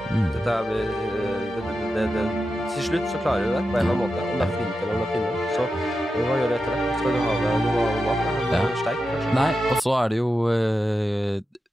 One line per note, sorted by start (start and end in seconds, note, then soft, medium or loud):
0.00 0.33 G3 soft
0.00 0.31 A#4 soft
0.00 0.32 A#4 soft
0.00 0.31 D5 soft
0.00 0.33 G5 soft
0.32 0.42 A#1 soft
0.32 1.61 G4 soft
0.32 0.74 A#4 soft
0.32 0.74 D5 soft
0.32 0.76 G5 soft
0.75 0.85 A#1 soft
0.75 1.57 A#3 medium
0.75 1.15 A#4 soft
0.75 1.15 D5 soft
0.75 1.18 G5 soft
1.16 1.27 A#1 soft
1.16 1.59 A#4 soft
1.16 1.59 D5 soft
1.16 1.61 G5 soft
1.60 1.70 D2 medium
1.60 2.86 A3 medium
1.60 4.04 F4 medium
1.60 2.02 A4 soft
1.60 2.01 D5 soft
1.60 2.03 F5 soft
2.03 2.12 D2 soft
2.03 2.44 A4 soft
2.03 2.44 D5 soft
2.03 2.45 F5 soft
2.45 2.53 D2 soft
2.45 2.84 A4 soft
2.45 2.84 D5 soft
2.45 2.86 F5 soft
2.85 2.94 D2 soft
2.85 3.25 G3 medium
2.85 3.25 A4 soft
2.85 3.25 D5 soft
2.85 3.25 F5 soft
3.26 3.35 D2 medium
3.26 4.07 G3 medium
3.26 3.66 A4 medium
3.26 3.66 D5 soft
3.26 3.67 F5 soft
3.67 3.76 D2 soft
3.67 4.07 A4 soft
3.67 4.07 D5 soft
3.67 4.07 F5 soft
4.08 4.18 F2 medium
4.08 5.32 F3 medium
4.08 4.47 A4 medium
4.08 4.49 A4 medium
4.08 4.47 D5 soft
4.08 4.48 F5 soft
4.48 4.58 F2 soft
4.48 4.89 A4 soft
4.48 4.91 A#4 medium
4.48 4.88 D5 medium
4.48 4.90 F5 soft
4.89 5.00 F2 medium
4.89 5.31 A4 medium
4.89 5.73 A4 medium
4.89 5.30 D5 soft
4.89 5.31 F5 soft
5.32 5.41 F2 medium
5.32 5.52 F4 medium
5.32 5.72 A4 soft
5.32 5.72 D5 soft
5.32 5.72 F5 soft
5.52 6.53 D#4 medium
5.72 5.82 F2 medium
5.72 6.14 G4 medium
5.72 6.14 A4 medium
5.72 6.14 D5 medium
5.72 6.13 F5 medium
6.13 6.23 F2 medium
6.13 6.55 A4 medium
6.13 6.55 A4 soft
6.13 6.53 D5 soft
6.13 6.54 F5 soft
6.54 9.01 A#1 medium
6.54 7.79 D4 medium
6.54 9.00 G4 medium
6.54 6.95 A#4 medium
6.54 6.73 D5 medium
6.54 9.01 G5 medium
6.76 6.96 G5 medium
6.94 7.38 G4 medium
6.94 7.16 A#5 medium
7.15 7.37 D6 soft
7.37 7.80 F4 medium
7.37 7.58 A#5 medium
7.57 7.79 G5 medium
7.78 8.21 F4 medium
7.78 8.21 G4 medium
7.78 8.00 D5 soft
8.00 8.21 G5 medium
8.21 9.04 G4 medium
8.21 9.04 A#4 medium
8.21 8.42 A#5 medium
8.41 8.62 D6 medium
8.61 8.82 A#5 medium
8.82 9.04 G5 soft
9.04 9.80 A1 medium
9.04 9.80 C#4 medium
9.04 9.80 A4 medium
9.04 9.23 C#5 medium
9.04 9.80 E5 medium
9.25 9.46 E5 medium
9.46 9.67 A5 medium
9.67 9.80 C#6 soft